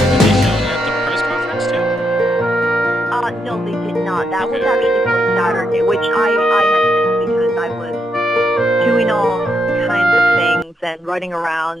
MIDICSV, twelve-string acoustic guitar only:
0, 0, Header, 1, 2, 480
1, 0, Start_track
1, 0, Key_signature, -2, "major"
1, 0, Tempo, 440529
1, 702, Time_signature, 4, 2, 24, 8
1, 11575, End_track
2, 0, Start_track
2, 0, Title_t, "Twelve-string acoustic guitar"
2, 0, Program_c, 0, 25
2, 7, Note_on_c, 0, 65, 74
2, 75, Note_off_c, 0, 65, 0
2, 88, Note_on_c, 0, 65, 55
2, 106, Note_on_c, 0, 67, 63
2, 116, Note_on_c, 0, 60, 57
2, 124, Note_on_c, 0, 55, 50
2, 210, Note_off_c, 0, 55, 0
2, 211, Note_on_c, 0, 41, 82
2, 215, Note_off_c, 0, 65, 0
2, 219, Note_off_c, 0, 60, 0
2, 219, Note_off_c, 0, 67, 0
2, 220, Note_on_c, 0, 53, 92
2, 223, Note_on_c, 0, 55, 87
2, 232, Note_on_c, 0, 60, 83
2, 232, Note_on_c, 0, 67, 95
2, 239, Note_on_c, 0, 65, 98
2, 321, Note_off_c, 0, 65, 0
2, 334, Note_on_c, 0, 65, 53
2, 335, Note_off_c, 0, 67, 0
2, 336, Note_off_c, 0, 41, 0
2, 341, Note_off_c, 0, 53, 0
2, 342, Note_off_c, 0, 55, 0
2, 347, Note_off_c, 0, 60, 0
2, 348, Note_on_c, 0, 67, 56
2, 358, Note_on_c, 0, 60, 52
2, 369, Note_on_c, 0, 55, 47
2, 439, Note_off_c, 0, 55, 0
2, 451, Note_off_c, 0, 60, 0
2, 452, Note_on_c, 0, 55, 65
2, 458, Note_off_c, 0, 65, 0
2, 462, Note_off_c, 0, 67, 0
2, 464, Note_on_c, 0, 60, 69
2, 475, Note_on_c, 0, 67, 73
2, 484, Note_on_c, 0, 65, 77
2, 697, Note_off_c, 0, 55, 0
2, 703, Note_off_c, 0, 60, 0
2, 708, Note_off_c, 0, 67, 0
2, 713, Note_off_c, 0, 65, 0
2, 11575, End_track
0, 0, End_of_file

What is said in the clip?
Did they show it at the press conference too? Uh, no, they did not. That was actually for Saturday, which I, I had missed because I was doing all kinds of things and running around.